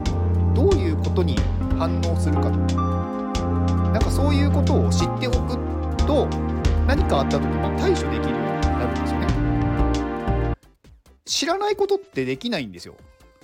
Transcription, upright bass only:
X:1
M:4/4
L:1/16
Q:1/4=91
K:Fdor
V:1 name="Upright bass" clef=bass
F,,4 F,,4 F,,2 F,,6- | F,,2 z2 F,,4 F,,6 B,,2 | E,,4 E,,4 E,,2 E,,6- | E,,2 z2 E,,4 B,,,3 B,,, z2 B,,,2 |]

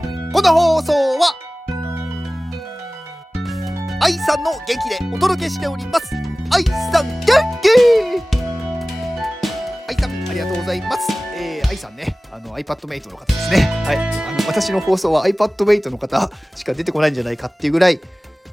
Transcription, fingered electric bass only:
X:1
M:3/4
L:1/8
Q:1/4=109
K:Emix
V:1 name="Fingered electric bass" clef=bass
E,,4 z2 | E,,4 z2 | F,,4 z2 | F,,4 D,, E,, |
E,,4 z2 | E,,4 z2 | F,,4 z2 | z6 |
A,,,4 z2 |]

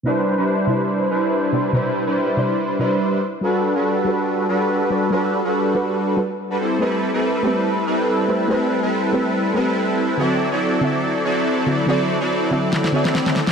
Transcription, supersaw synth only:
X:1
M:4/4
L:1/16
Q:"Swing 16ths" 1/4=142
K:Clyd
V:1 name="Supersaw synth"
[G,DEBc]3 [G,DEBc]6- [G,DEBc] [G,DEBc]6 | [G,DEBc]3 [G,DEBc]6- [G,DEBc] [G,DEBc]4 z2 | [G,DFAB]3 [G,DFAB]6- [G,DFAB] [G,DFAB]6 | [G,DFAB]3 [G,DFAB]6- [G,DFAB] z3 [G,DFAB] [G,CEAc]2 |
[G,CEAB]3 [G,CEAB]6- [G,CEAB] [G,CEAB]6 | [G,CEAB]3 [G,CEAB]6- [G,CEAB] [G,CEAB]6 | [F,CEAd]3 [F,CEAd]6- [F,CEAd] [F,CEAd]6 | [F,CEAd]3 [F,CEAd]6- [F,CEAd] [F,CEAd]6 |]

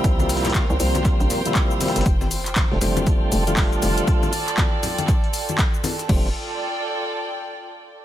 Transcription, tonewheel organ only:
X:1
M:4/4
L:1/16
Q:"Swing 16ths" 1/4=119
K:F
V:1 name="Tonewheel organ" clef=bass
[C,F,G,B,E]4- [C,F,G,B,E] [C,F,G,B,C] [C,F,G,B,C]4- [C,F,G,B,C] [C,F,G,B,E]4- [C,F,G,B,E] | z4 z [D,F,G,A,C] [D,F,G,A,C]4- [D,F,G,A,C] [D,F,G,A,F]4- [D,F,G,A,F]- | [D,F,G,A,F]2 z12 z2 | [D,F,G,A,C]2 z12 z2 |]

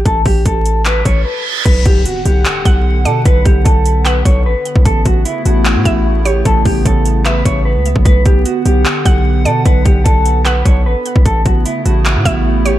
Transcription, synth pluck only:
X:1
M:4/4
L:1/8
Q:1/4=150
K:Bm
V:1 name="Synth pluck"
z8 | z4 z f2 d | z4 f4 | z4 z e2 c |
z4 e4 | z4 z f2 d | z4 f4 | z4 z e2 c |]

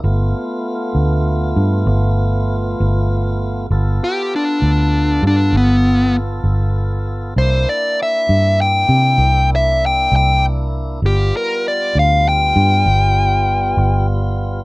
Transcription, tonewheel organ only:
X:1
M:12/8
L:1/8
Q:3/8=66
K:Gmix
V:1 name="Tonewheel organ"
[A,B,F]12 | [B,FA]12 | [_B,DE]12 | [G,B,F]12 |]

